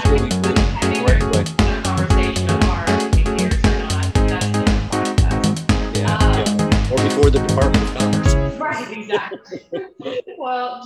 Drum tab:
HH |xxxxx-xxxxxxx-xx|xxxxx-xxxxxxx-xx|xxxxx-xxxxxxx-xx|xxxxxxxxxxxxxxxx|
SD |----o-------o---|----o-o-----o---|----o-------o---|----o-o-----o---|
CG |----------o----o|---o------------|----------o----o|---o------oo---o|
BD |o---o---o---o---|o---o---o--oo---|o---o---o---o---|o---o---o--oo---|

HH |----------------|
SD |----------------|
CG |----------------|
BD |o---------------|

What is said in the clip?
sure we do it I think correct way. A conversation of are we peers or not, but that's a different podcast. Yeah, um, yeah. Or before the Department of Commerce. Right, exactly. well,